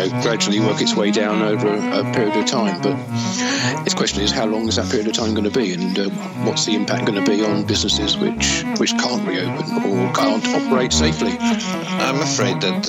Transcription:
0.09 0.21 B2 medium
0.23 0.35 D#3 medium
0.36 0.47 F#3 medium
0.48 0.59 G#3 medium
0.58 0.70 B2 medium
0.70 0.82 D#3 medium
0.82 0.93 A#3 medium
0.94 1.06 F#3 medium
1.05 1.17 G#3 medium
1.17 1.29 A#3 medium
1.29 1.41 F#3 medium
1.40 1.53 D#3 medium
1.52 1.65 B2 medium
1.67 1.79 F3 medium
1.78 1.90 B3 medium
1.91 2.03 C#4 medium
2.02 2.15 B2 medium
2.15 2.28 F3 medium
2.27 2.40 D#4 medium
2.41 2.53 B3 medium
2.54 2.66 G#3 medium
2.66 2.79 F3 medium
2.79 2.93 C#3 medium
2.93 3.07 B2 medium
3.07 3.21 A#2 medium
3.23 3.36 F#3 medium
3.36 3.48 B3 medium
3.49 3.61 C#4 medium
3.60 3.73 B2 medium
3.74 3.86 D#3 medium
3.86 3.99 F#3 soft
3.99 4.12 G#3 soft
4.12 4.25 C#2 medium
4.26 4.40 F3 soft
4.40 4.53 A#3 soft
4.54 4.68 B3 soft
4.67 4.81 F#2 medium
4.82 4.95 F#3 soft
4.97 5.09 G#3 soft
5.11 5.24 A#3 soft
5.22 5.36 F#2 soft
5.36 5.50 F#3 soft
5.50 5.63 B3 soft
5.64 5.78 G#3 soft
5.77 5.91 A#3 soft
5.92 6.06 B3 soft
6.06 6.21 G#3 soft
6.21 6.36 F#3 soft
6.35 6.50 B2 medium
6.50 6.64 D#3 medium
6.65 6.77 A#3 soft
6.77 6.90 B3 medium
6.89 7.02 B2 medium
7.02 7.14 D#3 medium
7.14 7.26 C#4 medium
7.27 7.39 A#3 medium
7.39 7.51 E3 medium
7.52 7.64 B2 medium
7.63 7.76 G#2 medium
7.75 7.88 E2 soft
7.89 8.00 C#2 medium
8.02 8.13 E3 medium
8.14 8.26 G#3 medium
8.27 8.38 A#3 medium
8.37 8.49 C#2 medium
8.50 8.62 E3 medium
8.63 8.75 B3 medium
8.75 8.87 G#3 medium
8.88 9.00 A#3 medium
9.00 9.13 B3 medium
9.14 9.27 G#3 medium
9.27 9.41 E3 medium
9.41 9.54 B2 medium
9.56 9.68 D#3 medium
9.69 9.81 A#3 medium
9.82 9.93 B3 medium
9.93 10.05 B2 medium
10.05 10.17 D#3 medium
10.17 10.29 C#4 medium
10.30 10.42 A#3 medium
10.41 10.53 B3 medium
10.53 10.66 C#4 medium
10.66 10.78 A#3 medium
10.78 10.90 D#3 medium
10.91 11.03 D#2 medium
11.05 11.16 D#3 medium
11.16 11.27 A#3 medium
11.28 11.39 B3 medium
11.39 11.50 A#3 medium
11.51 11.62 G#3 medium
11.62 11.74 F#3 medium
11.74 11.86 E3 medium
11.85 11.98 F#3 medium
11.98 12.11 E3 medium
12.11 12.23 D#3 medium
12.23 12.37 C#3 medium
12.37 12.50 B2 medium
12.52 12.63 D#3 medium
12.65 12.76 F#3 medium
12.76 12.86 G#3 medium

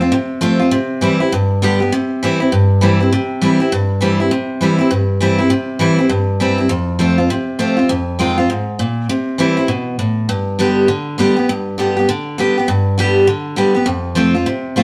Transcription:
0.01 0.12 C4 medium
0.01 0.12 F4 medium
0.12 0.69 C3 loud
0.41 0.59 F3 medium
0.41 0.59 A3 loud
0.41 0.60 C4 loud
0.41 0.58 F4 loud
0.59 0.72 C4 soft
0.59 0.71 F4 medium
0.71 1.29 C3 loud
1.01 1.19 E3 medium
1.01 1.20 G3 medium
1.01 1.20 C4 loud
1.01 1.19 E4 loud
1.20 1.32 C4 soft
1.20 1.31 E4 medium
1.32 1.89 G2 loud
1.62 1.79 D3 medium
1.62 1.80 G3 medium
1.62 1.80 B3 loud
1.62 1.79 G4 loud
1.80 1.92 B3 medium
1.80 1.91 G4 medium
1.92 2.49 C3 loud
2.23 2.40 E3 medium
2.23 2.40 G3 medium
2.23 2.40 C4 medium
2.23 2.39 E4 loud
2.40 2.52 C4 soft
2.40 2.51 E4 medium
2.52 3.09 G2 medium
2.81 2.99 E3 medium
2.81 2.99 G3 loud
2.81 3.00 C4 loud
2.81 2.99 E4 medium
3.00 3.12 C4 medium
3.00 3.11 E4 medium
3.12 3.69 C3 loud
3.41 3.59 E3 medium
3.41 3.59 G3 medium
3.41 3.59 C4 medium
3.41 3.59 E4 loud
3.60 3.71 C4 soft
3.60 3.71 E4 medium
3.72 4.29 G2 medium
4.01 4.18 E3 medium
4.01 4.19 G3 medium
4.01 4.19 C4 loud
4.01 4.19 E4 loud
4.20 4.31 C4 soft
4.20 4.31 E4 medium
4.31 4.88 C3 loud
4.61 4.78 E3 medium
4.61 4.79 G3 medium
4.61 4.79 C4 medium
4.61 4.77 E4 medium
4.79 4.91 C4 medium
4.79 4.90 E4 medium
4.91 5.48 G2 loud
5.21 5.38 E3 medium
5.21 5.39 G3 medium
5.21 5.39 C4 medium
5.21 5.37 E4 medium
5.38 5.51 C4 soft
5.38 5.50 E4 medium
5.50 6.08 C3 medium
5.79 5.97 E3 medium
5.79 5.98 G3 loud
5.79 5.98 C4 medium
5.79 5.97 E4 loud
5.99 6.10 C4 soft
5.99 6.10 E4 medium
6.09 6.67 G2 medium
6.40 6.58 E3 medium
6.40 6.58 G3 medium
6.40 6.58 C4 medium
6.40 6.57 E4 loud
6.58 6.70 C4 soft
6.58 6.69 E4 medium
6.69 7.27 F2 loud
6.99 7.17 F3 medium
6.99 7.17 A3 medium
6.99 7.18 C4 medium
6.99 7.17 F4 loud
7.18 7.30 C4 medium
7.18 7.29 F4 medium
7.30 7.87 C3 medium
7.59 7.77 F3 medium
7.59 7.77 A3 medium
7.59 7.77 C4 medium
7.59 7.75 F4 loud
7.77 7.90 C4 medium
7.77 7.88 F4 medium
7.89 8.47 F2 loud
8.19 8.37 D#3 medium
8.19 8.37 G#3 medium
8.19 8.37 C4 loud
8.19 8.36 F4 loud
8.38 8.50 C4 soft
8.38 8.49 F4 medium
8.50 8.78 G#2 medium
8.79 9.08 A#2 medium
9.09 9.67 C3 loud
9.38 9.56 E3 medium
9.38 9.57 G3 medium
9.38 9.57 C4 loud
9.38 9.56 E4 medium
9.57 9.69 C4 medium
9.57 9.68 E4 medium
9.68 9.97 B2 medium
9.99 10.28 A2 medium
10.29 10.86 G2 loud
10.59 10.87 D3 medium
10.59 10.88 G3 medium
10.59 10.88 B3 loud
10.59 10.88 G4 loud
10.88 11.17 D3 medium
11.18 11.36 D3 medium
11.18 11.36 G3 medium
11.18 11.36 B3 loud
11.18 11.35 G4 loud
11.36 11.49 B3 soft
11.36 11.48 G4 medium
11.49 12.06 G2 medium
11.78 11.96 D3 medium
11.78 11.96 G3 medium
11.78 11.96 B3 medium
11.78 11.95 G4 loud
11.97 12.09 B3 medium
11.97 12.08 G4 medium
12.09 12.37 D3 loud
12.38 12.56 D3 medium
12.38 12.56 G3 medium
12.38 12.56 B3 medium
12.38 12.57 G4 medium
12.58 12.69 B3 medium
12.58 12.68 G4 medium
12.68 13.25 G2 medium
12.98 13.26 D3 medium
12.98 13.27 G3 medium
12.98 13.27 B3 medium
12.98 13.27 G4 loud
13.27 13.55 D3 medium
13.56 13.74 D3 loud
13.56 13.75 G3 medium
13.56 13.75 B3 medium
13.56 13.73 G4 loud
13.75 13.87 B3 medium
13.75 13.86 G4 medium
13.86 14.44 F2 loud
14.15 14.33 F3 medium
14.15 14.34 A3 medium
14.15 14.34 C4 loud
14.15 14.33 F4 medium
14.35 14.47 C4 medium
14.35 14.46 F4 medium
14.46 14.83 C3 medium
14.76 14.83 F3 medium
14.76 14.83 A3 medium
14.76 14.83 C4 medium
14.76 14.83 F4 loud

